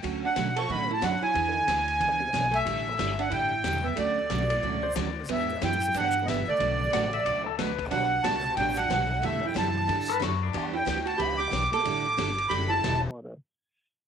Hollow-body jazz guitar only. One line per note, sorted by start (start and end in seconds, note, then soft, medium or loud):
0.25 0.55 D4 medium
0.56 0.68 A4 medium
0.70 0.88 F#4 medium
0.91 1.02 E4 medium
1.03 1.21 D4 medium
1.23 2.49 E4 medium
2.51 3.14 A3 medium
3.19 3.30 D4 medium
3.30 3.80 E4 medium
3.84 3.96 B3 medium
3.96 4.91 A3 medium
5.30 5.60 B3 medium
5.63 5.93 E4 medium
5.97 6.23 D4 medium
6.23 6.26 B3 medium
6.29 6.47 B3 medium
6.49 7.43 A3 medium
7.91 8.21 D4 medium
8.24 8.54 F#4 medium
8.60 8.76 D4 medium
8.77 9.19 D4 medium
9.24 9.44 A3 medium
9.46 9.55 E4 medium
9.56 10.17 E4 medium
10.73 11.04 E4 medium
11.06 11.18 F#4 medium
11.18 11.37 G4 medium
11.40 11.70 G4 loud
11.74 12.47 A4 medium
12.50 12.69 G4 medium
12.70 13.01 E4 medium